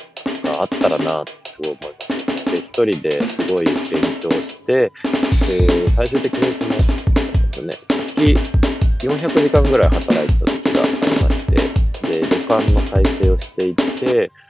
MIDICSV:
0, 0, Header, 1, 2, 480
1, 0, Start_track
1, 0, Tempo, 368098
1, 1174, Time_signature, 4, 2, 24, 8
1, 18415, End_track
2, 0, Start_track
2, 0, Title_t, "Drums"
2, 216, Note_on_c, 9, 42, 79
2, 337, Note_on_c, 9, 38, 42
2, 346, Note_off_c, 9, 42, 0
2, 455, Note_on_c, 9, 42, 61
2, 468, Note_off_c, 9, 38, 0
2, 576, Note_on_c, 9, 38, 36
2, 586, Note_off_c, 9, 42, 0
2, 696, Note_on_c, 9, 42, 84
2, 707, Note_off_c, 9, 38, 0
2, 815, Note_off_c, 9, 42, 0
2, 815, Note_on_c, 9, 42, 42
2, 935, Note_off_c, 9, 42, 0
2, 935, Note_on_c, 9, 38, 40
2, 935, Note_on_c, 9, 42, 64
2, 1056, Note_off_c, 9, 38, 0
2, 1056, Note_on_c, 9, 38, 55
2, 1065, Note_off_c, 9, 42, 0
2, 1174, Note_on_c, 9, 46, 75
2, 1186, Note_off_c, 9, 38, 0
2, 1295, Note_on_c, 9, 38, 40
2, 1304, Note_off_c, 9, 46, 0
2, 1414, Note_on_c, 9, 42, 65
2, 1426, Note_off_c, 9, 38, 0
2, 1544, Note_off_c, 9, 42, 0
2, 1653, Note_on_c, 9, 42, 81
2, 1784, Note_off_c, 9, 42, 0
2, 1894, Note_on_c, 9, 42, 66
2, 2024, Note_off_c, 9, 42, 0
2, 2132, Note_on_c, 9, 42, 83
2, 2263, Note_off_c, 9, 42, 0
2, 2373, Note_on_c, 9, 42, 65
2, 2504, Note_off_c, 9, 42, 0
2, 2616, Note_on_c, 9, 42, 81
2, 2734, Note_on_c, 9, 38, 40
2, 2746, Note_off_c, 9, 42, 0
2, 2854, Note_on_c, 9, 42, 65
2, 2864, Note_off_c, 9, 38, 0
2, 2974, Note_on_c, 9, 38, 52
2, 2984, Note_off_c, 9, 42, 0
2, 3094, Note_on_c, 9, 42, 84
2, 3105, Note_off_c, 9, 38, 0
2, 3216, Note_on_c, 9, 38, 51
2, 3224, Note_off_c, 9, 42, 0
2, 3334, Note_on_c, 9, 42, 65
2, 3346, Note_off_c, 9, 38, 0
2, 3464, Note_off_c, 9, 42, 0
2, 3573, Note_on_c, 9, 42, 77
2, 3703, Note_off_c, 9, 42, 0
2, 3813, Note_on_c, 9, 42, 66
2, 3943, Note_off_c, 9, 42, 0
2, 4055, Note_on_c, 9, 42, 82
2, 4177, Note_on_c, 9, 38, 44
2, 4185, Note_off_c, 9, 42, 0
2, 4296, Note_on_c, 9, 42, 64
2, 4307, Note_off_c, 9, 38, 0
2, 4418, Note_on_c, 9, 38, 37
2, 4427, Note_off_c, 9, 42, 0
2, 4538, Note_on_c, 9, 42, 83
2, 4548, Note_off_c, 9, 38, 0
2, 4658, Note_off_c, 9, 42, 0
2, 4658, Note_on_c, 9, 42, 41
2, 4775, Note_off_c, 9, 42, 0
2, 4775, Note_on_c, 9, 38, 99
2, 4775, Note_on_c, 9, 42, 74
2, 4899, Note_off_c, 9, 38, 0
2, 4899, Note_on_c, 9, 38, 54
2, 4905, Note_off_c, 9, 42, 0
2, 5017, Note_on_c, 9, 46, 78
2, 5029, Note_off_c, 9, 38, 0
2, 5138, Note_on_c, 9, 38, 41
2, 5148, Note_off_c, 9, 46, 0
2, 5256, Note_off_c, 9, 38, 0
2, 5256, Note_on_c, 9, 38, 102
2, 5256, Note_on_c, 9, 42, 76
2, 5386, Note_off_c, 9, 38, 0
2, 5386, Note_off_c, 9, 42, 0
2, 5496, Note_on_c, 9, 42, 54
2, 5616, Note_off_c, 9, 42, 0
2, 5616, Note_on_c, 9, 38, 99
2, 5616, Note_on_c, 9, 42, 75
2, 5746, Note_off_c, 9, 38, 0
2, 5746, Note_off_c, 9, 42, 0
2, 5856, Note_on_c, 9, 42, 60
2, 5986, Note_off_c, 9, 42, 0
2, 6579, Note_on_c, 9, 38, 50
2, 6696, Note_off_c, 9, 38, 0
2, 6696, Note_on_c, 9, 38, 74
2, 6819, Note_off_c, 9, 38, 0
2, 6819, Note_on_c, 9, 38, 78
2, 6935, Note_on_c, 9, 36, 114
2, 6936, Note_on_c, 9, 42, 92
2, 6936, Note_on_c, 9, 49, 97
2, 6950, Note_off_c, 9, 38, 0
2, 7059, Note_on_c, 9, 38, 55
2, 7066, Note_off_c, 9, 36, 0
2, 7066, Note_off_c, 9, 42, 0
2, 7066, Note_off_c, 9, 49, 0
2, 7176, Note_on_c, 9, 42, 68
2, 7190, Note_off_c, 9, 38, 0
2, 7297, Note_on_c, 9, 36, 95
2, 7306, Note_off_c, 9, 42, 0
2, 7415, Note_on_c, 9, 38, 117
2, 7415, Note_on_c, 9, 42, 85
2, 7427, Note_off_c, 9, 36, 0
2, 7545, Note_off_c, 9, 38, 0
2, 7545, Note_off_c, 9, 42, 0
2, 7656, Note_on_c, 9, 36, 97
2, 7656, Note_on_c, 9, 42, 68
2, 7786, Note_off_c, 9, 36, 0
2, 7787, Note_off_c, 9, 42, 0
2, 7897, Note_on_c, 9, 42, 88
2, 8018, Note_on_c, 9, 38, 46
2, 8028, Note_off_c, 9, 42, 0
2, 8135, Note_on_c, 9, 42, 67
2, 8148, Note_off_c, 9, 38, 0
2, 8257, Note_on_c, 9, 38, 38
2, 8266, Note_off_c, 9, 42, 0
2, 8375, Note_off_c, 9, 38, 0
2, 8375, Note_on_c, 9, 38, 118
2, 8375, Note_on_c, 9, 42, 89
2, 8499, Note_off_c, 9, 42, 0
2, 8499, Note_on_c, 9, 42, 43
2, 8505, Note_off_c, 9, 38, 0
2, 8618, Note_off_c, 9, 42, 0
2, 8618, Note_on_c, 9, 38, 44
2, 8618, Note_on_c, 9, 42, 69
2, 8741, Note_off_c, 9, 38, 0
2, 8741, Note_on_c, 9, 38, 58
2, 8749, Note_off_c, 9, 42, 0
2, 8858, Note_on_c, 9, 36, 113
2, 8859, Note_on_c, 9, 46, 85
2, 8871, Note_off_c, 9, 38, 0
2, 8982, Note_on_c, 9, 38, 43
2, 8988, Note_off_c, 9, 36, 0
2, 8990, Note_off_c, 9, 46, 0
2, 9101, Note_on_c, 9, 42, 71
2, 9112, Note_off_c, 9, 38, 0
2, 9219, Note_on_c, 9, 36, 97
2, 9231, Note_off_c, 9, 42, 0
2, 9339, Note_on_c, 9, 38, 113
2, 9339, Note_on_c, 9, 42, 87
2, 9349, Note_off_c, 9, 36, 0
2, 9469, Note_off_c, 9, 38, 0
2, 9469, Note_off_c, 9, 42, 0
2, 9578, Note_on_c, 9, 36, 97
2, 9579, Note_on_c, 9, 42, 70
2, 9708, Note_off_c, 9, 36, 0
2, 9709, Note_off_c, 9, 42, 0
2, 9820, Note_on_c, 9, 42, 86
2, 9950, Note_off_c, 9, 42, 0
2, 10060, Note_on_c, 9, 42, 68
2, 10190, Note_off_c, 9, 42, 0
2, 10300, Note_on_c, 9, 38, 117
2, 10300, Note_on_c, 9, 42, 89
2, 10420, Note_off_c, 9, 38, 0
2, 10420, Note_on_c, 9, 38, 44
2, 10431, Note_off_c, 9, 42, 0
2, 10538, Note_on_c, 9, 42, 68
2, 10550, Note_off_c, 9, 38, 0
2, 10659, Note_on_c, 9, 38, 57
2, 10669, Note_off_c, 9, 42, 0
2, 10777, Note_on_c, 9, 36, 118
2, 10777, Note_on_c, 9, 42, 90
2, 10789, Note_off_c, 9, 38, 0
2, 10896, Note_on_c, 9, 38, 54
2, 10907, Note_off_c, 9, 36, 0
2, 10908, Note_off_c, 9, 42, 0
2, 11014, Note_on_c, 9, 42, 71
2, 11026, Note_off_c, 9, 38, 0
2, 11137, Note_on_c, 9, 36, 99
2, 11144, Note_off_c, 9, 42, 0
2, 11254, Note_on_c, 9, 38, 115
2, 11254, Note_on_c, 9, 42, 85
2, 11268, Note_off_c, 9, 36, 0
2, 11385, Note_off_c, 9, 38, 0
2, 11385, Note_off_c, 9, 42, 0
2, 11493, Note_on_c, 9, 42, 69
2, 11496, Note_on_c, 9, 36, 99
2, 11624, Note_off_c, 9, 42, 0
2, 11626, Note_off_c, 9, 36, 0
2, 11735, Note_on_c, 9, 42, 89
2, 11858, Note_on_c, 9, 38, 46
2, 11865, Note_off_c, 9, 42, 0
2, 11977, Note_on_c, 9, 42, 70
2, 11988, Note_off_c, 9, 38, 0
2, 12099, Note_on_c, 9, 38, 39
2, 12107, Note_off_c, 9, 42, 0
2, 12216, Note_off_c, 9, 38, 0
2, 12216, Note_on_c, 9, 38, 116
2, 12216, Note_on_c, 9, 42, 91
2, 12337, Note_off_c, 9, 42, 0
2, 12337, Note_on_c, 9, 42, 45
2, 12346, Note_off_c, 9, 38, 0
2, 12458, Note_off_c, 9, 42, 0
2, 12458, Note_on_c, 9, 36, 99
2, 12458, Note_on_c, 9, 42, 82
2, 12579, Note_on_c, 9, 38, 53
2, 12588, Note_off_c, 9, 36, 0
2, 12589, Note_off_c, 9, 42, 0
2, 12696, Note_on_c, 9, 42, 66
2, 12709, Note_off_c, 9, 38, 0
2, 12817, Note_off_c, 9, 42, 0
2, 12817, Note_on_c, 9, 36, 102
2, 12817, Note_on_c, 9, 42, 79
2, 12935, Note_on_c, 9, 38, 50
2, 12948, Note_off_c, 9, 36, 0
2, 12948, Note_off_c, 9, 42, 0
2, 13056, Note_on_c, 9, 42, 61
2, 13066, Note_off_c, 9, 38, 0
2, 13173, Note_off_c, 9, 42, 0
2, 13173, Note_on_c, 9, 38, 115
2, 13173, Note_on_c, 9, 42, 86
2, 13303, Note_off_c, 9, 38, 0
2, 13303, Note_off_c, 9, 42, 0
2, 13415, Note_on_c, 9, 42, 70
2, 13416, Note_on_c, 9, 36, 98
2, 13545, Note_off_c, 9, 42, 0
2, 13547, Note_off_c, 9, 36, 0
2, 13654, Note_on_c, 9, 38, 106
2, 13654, Note_on_c, 9, 42, 79
2, 13784, Note_off_c, 9, 38, 0
2, 13784, Note_off_c, 9, 42, 0
2, 13895, Note_on_c, 9, 38, 104
2, 13895, Note_on_c, 9, 42, 79
2, 14015, Note_off_c, 9, 38, 0
2, 14015, Note_off_c, 9, 42, 0
2, 14015, Note_on_c, 9, 38, 108
2, 14015, Note_on_c, 9, 42, 80
2, 14135, Note_off_c, 9, 38, 0
2, 14135, Note_off_c, 9, 42, 0
2, 14135, Note_on_c, 9, 38, 115
2, 14135, Note_on_c, 9, 42, 91
2, 14257, Note_off_c, 9, 38, 0
2, 14257, Note_on_c, 9, 38, 43
2, 14265, Note_off_c, 9, 42, 0
2, 14377, Note_off_c, 9, 38, 0
2, 14377, Note_on_c, 9, 38, 89
2, 14377, Note_on_c, 9, 42, 69
2, 14436, Note_off_c, 9, 38, 0
2, 14436, Note_off_c, 9, 42, 0
2, 14436, Note_on_c, 9, 38, 92
2, 14436, Note_on_c, 9, 42, 67
2, 14496, Note_off_c, 9, 38, 0
2, 14496, Note_off_c, 9, 42, 0
2, 14496, Note_on_c, 9, 38, 95
2, 14496, Note_on_c, 9, 42, 71
2, 14558, Note_off_c, 9, 38, 0
2, 14558, Note_off_c, 9, 42, 0
2, 14558, Note_on_c, 9, 38, 91
2, 14558, Note_on_c, 9, 42, 71
2, 14616, Note_off_c, 9, 42, 0
2, 14616, Note_on_c, 9, 36, 117
2, 14616, Note_on_c, 9, 42, 92
2, 14688, Note_off_c, 9, 38, 0
2, 14736, Note_on_c, 9, 38, 56
2, 14746, Note_off_c, 9, 36, 0
2, 14747, Note_off_c, 9, 42, 0
2, 14857, Note_on_c, 9, 42, 69
2, 14867, Note_off_c, 9, 38, 0
2, 14976, Note_on_c, 9, 36, 94
2, 14987, Note_off_c, 9, 42, 0
2, 15093, Note_on_c, 9, 38, 111
2, 15093, Note_on_c, 9, 42, 85
2, 15106, Note_off_c, 9, 36, 0
2, 15224, Note_off_c, 9, 38, 0
2, 15224, Note_off_c, 9, 42, 0
2, 15332, Note_on_c, 9, 42, 70
2, 15334, Note_on_c, 9, 36, 97
2, 15463, Note_off_c, 9, 42, 0
2, 15464, Note_off_c, 9, 36, 0
2, 15574, Note_on_c, 9, 42, 89
2, 15695, Note_on_c, 9, 38, 46
2, 15704, Note_off_c, 9, 42, 0
2, 15816, Note_on_c, 9, 42, 68
2, 15826, Note_off_c, 9, 38, 0
2, 15937, Note_on_c, 9, 38, 39
2, 15947, Note_off_c, 9, 42, 0
2, 16055, Note_off_c, 9, 38, 0
2, 16055, Note_on_c, 9, 38, 119
2, 16055, Note_on_c, 9, 42, 90
2, 16178, Note_off_c, 9, 42, 0
2, 16178, Note_on_c, 9, 42, 46
2, 16185, Note_off_c, 9, 38, 0
2, 16297, Note_off_c, 9, 42, 0
2, 16297, Note_on_c, 9, 38, 45
2, 16297, Note_on_c, 9, 42, 68
2, 16416, Note_off_c, 9, 38, 0
2, 16416, Note_on_c, 9, 38, 60
2, 16427, Note_off_c, 9, 42, 0
2, 16534, Note_on_c, 9, 36, 116
2, 16534, Note_on_c, 9, 46, 85
2, 16547, Note_off_c, 9, 38, 0
2, 16655, Note_on_c, 9, 38, 42
2, 16664, Note_off_c, 9, 46, 0
2, 16665, Note_off_c, 9, 36, 0
2, 16775, Note_on_c, 9, 42, 71
2, 16786, Note_off_c, 9, 38, 0
2, 16895, Note_on_c, 9, 36, 95
2, 16905, Note_off_c, 9, 42, 0
2, 17013, Note_on_c, 9, 38, 115
2, 17013, Note_on_c, 9, 42, 86
2, 17025, Note_off_c, 9, 36, 0
2, 17144, Note_off_c, 9, 38, 0
2, 17144, Note_off_c, 9, 42, 0
2, 17253, Note_on_c, 9, 42, 69
2, 17254, Note_on_c, 9, 36, 98
2, 17383, Note_off_c, 9, 42, 0
2, 17384, Note_off_c, 9, 36, 0
2, 17493, Note_on_c, 9, 42, 90
2, 17624, Note_off_c, 9, 42, 0
2, 17733, Note_on_c, 9, 42, 69
2, 17864, Note_off_c, 9, 42, 0
2, 17974, Note_on_c, 9, 38, 119
2, 17974, Note_on_c, 9, 42, 91
2, 18097, Note_off_c, 9, 38, 0
2, 18097, Note_on_c, 9, 38, 43
2, 18105, Note_off_c, 9, 42, 0
2, 18216, Note_on_c, 9, 42, 71
2, 18227, Note_off_c, 9, 38, 0
2, 18338, Note_on_c, 9, 38, 56
2, 18346, Note_off_c, 9, 42, 0
2, 18415, Note_off_c, 9, 38, 0
2, 18415, End_track
0, 0, End_of_file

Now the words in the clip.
があったらなすごい思いますよね。で、一人ですごい勉強して、で、最終的にその、ね、月 400時間ぐらい働いてた時がありまして、で、旅館の再生をしていて、